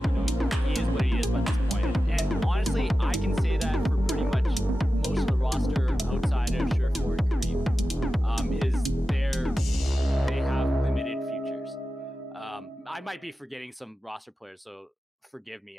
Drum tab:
CC |----------------|----------------|----------------|----------------|
HH |--x---x---x---x-|--x---x---x---x-|--x---x---x---x-|--x---x---x---x-|
CP |----x-------x---|----------------|----------------|----------------|
SD |----------------|----------------|----------------|----------------|
T2 |o--o--o--o--o--o|o--o--o--o--o--o|--o--o--o--o--o-|-o--o--o--o--o--|
BD |o---o---o---o---|o---o---o---o---|o---o---o---o---|o---o---o---o---|

CC |----------------|x---------------|----------------|
HH |-xx---x---x---x-|----------------|----------------|
CP |----------------|----------------|----------------|
SD |----------------|------r---------|----------------|
T2 |o--o--o--o--o--o|----------------|----------------|
BD |o---o---o---o---|o---------------|----------------|